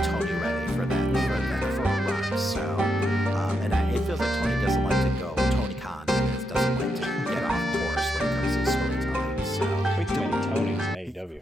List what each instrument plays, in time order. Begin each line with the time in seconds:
Already playing: upright bass D2, nylon-string guitar F3 A#3 D4 G4, grand piano G3 G4 G5, muted trumpet C5
0.20 muted trumpet D5, muted nylon-string guitar stroke, cowbell, high conga, low conga, long guiro, maracas
0.43 grand piano A#3 A#4 D5, high conga, maracas
0.67 upright bass C2, nylon-string guitar F3 A#3 D4 G4, cowbell, high conga, short guiro, maracas
0.90 nylon-string guitar F3 A#3 D4 G4, grand piano G3 G4 G5, high conga, short guiro, claves, maracas
1.13 nylon-string guitar C3 D#3 A#3 C4 G4, grand piano G3 G4 G5, muted trumpet D#5, cowbell, long guiro, maracas
1.28 muted trumpet C5
1.39 muted trumpet G4, high conga, maracas
1.53 muted trumpet D#4
1.60 nylon-string guitar D#3 A#3 C4 G4, grand piano A#3 A#4 C5, muted trumpet D4, cowbell, high conga, short guiro, claves, maracas
1.72 muted trumpet G4
1.79 muted trumpet A#4
1.84 upright bass G2, grand piano G3 G4 G5, muted trumpet D5, cowbell, high conga, short guiro, maracas
1.99 muted trumpet C5
2.07 muted nylon-string guitar stroke, cowbell, high conga, long guiro, claves, maracas
2.11 muted trumpet A#4
2.22 muted trumpet D#5
2.31 grand piano A#3 A#4 C5, high conga, maracas
2.54 upright bass G2, nylon-string guitar D#3 A#3 C4 G4, cowbell, high conga, short guiro, maracas
2.77 nylon-string guitar D#3 A#3 C4 G4, grand piano G3 G4 G5, muted trumpet A4, high conga, short guiro, maracas
3.01 nylon-string guitar D3 F3 A#3 D4 G4, cowbell, high conga, long guiro, claves, maracas
3.06 muted trumpet A#4
3.25 grand piano A#3 A#4 D5, high conga, maracas
3.48 nylon-string guitar F3 A#3 D4 G4, cowbell, high conga, short guiro, maracas
3.72 upright bass D2, grand piano G3 G4 G5, cowbell, high conga, low conga, short guiro, claves, maracas
3.95 muted nylon-string guitar stroke, cowbell, high conga, long guiro, maracas
4.19 grand piano A#3 A#4 D5, muted trumpet C5, high conga, maracas
4.42 upright bass C2, nylon-string guitar F3 A#3 D4 G4, muted trumpet D5, cowbell, high conga, short guiro, maracas
4.67 nylon-string guitar F3 A#3 D4 G4, grand piano G3 G4 G5, high conga, short guiro, claves, maracas
4.89 upright bass C2, nylon-string guitar G3 A#3 C4, grand piano G4 A#4 C5, muted trumpet C5, cowbell, high conga, long guiro, claves, maracas
5.37 upright bass C2, nylon-string guitar G3 A#3 C4, grand piano G4 A#4 C5, muted trumpet C5, cowbell, high conga, long guiro, claves, maracas
6.08 upright bass C2, nylon-string guitar G3 A#3 C4, grand piano G4 A#4 C5, muted trumpet C5, cowbell, high conga, long guiro, claves, maracas
6.54 upright bass C2, nylon-string guitar G3 A#3 C4, grand piano G4 A#4 C5, muted trumpet C5, cowbell, high conga, long guiro, claves, maracas
6.79 nylon-string guitar D3 F3 A#3 D4 G4, cowbell, long guiro, claves, maracas
7.02 grand piano G4 G5 G6, muted trumpet A4, high conga, maracas
7.25 nylon-string guitar F3 A#3 D4 G4, grand piano D4 D5 D6, muted trumpet A#4, cowbell, high conga, short guiro, maracas
7.49 upright bass D2, grand piano A#3 A#4 A#5, muted trumpet D5, cowbell, high conga, low conga, short guiro, claves, maracas
7.73 muted nylon-string guitar stroke, cowbell, high conga, long guiro, maracas
7.96 grand piano G4 G5 G6, muted trumpet D5, high conga, maracas
8.19 upright bass C2, nylon-string guitar F3 A#3 D4 G4, grand piano D4 D5 D6, muted trumpet A#4, cowbell, high conga, short guiro, maracas
8.43 nylon-string guitar F3 A#3 D4 G4, high conga, short guiro, claves, maracas
8.66 nylon-string guitar C3 D#3 A#3 C4 G4, grand piano G3 G4 G5, muted trumpet C5, cowbell, high conga, long guiro, maracas
8.90 muted trumpet A#4, high conga, maracas
9.14 nylon-string guitar D#3 A#3 C4 G4, grand piano C4 C5 C6, cowbell, high conga, short guiro, claves, maracas
9.38 upright bass G2, violin section A4, cowbell, short guiro, maracas
9.60 grand piano A#3 A#4 A#5, violin section G4, muted nylon-string guitar stroke, cowbell, high conga, long guiro, claves, maracas
9.84 grand piano G4 G5 G6, violin section A4, high conga, maracas
10.08 upright bass G2, nylon-string guitar D#3 A#3 C4 G4, violin section G4, cowbell, high conga, short guiro, maracas
10.24 violin section D#4
10.32 nylon-string guitar D#3 A#3 C4 G4, grand piano A#3 A#4 A#5, violin section D4, high conga, short guiro, maracas
10.55 nylon-string guitar D3 F3 A#3 D4 G4, cowbell, high conga, long guiro, claves, maracas
10.79 grand piano G4 G5 G6, muted trumpet A4, high conga, maracas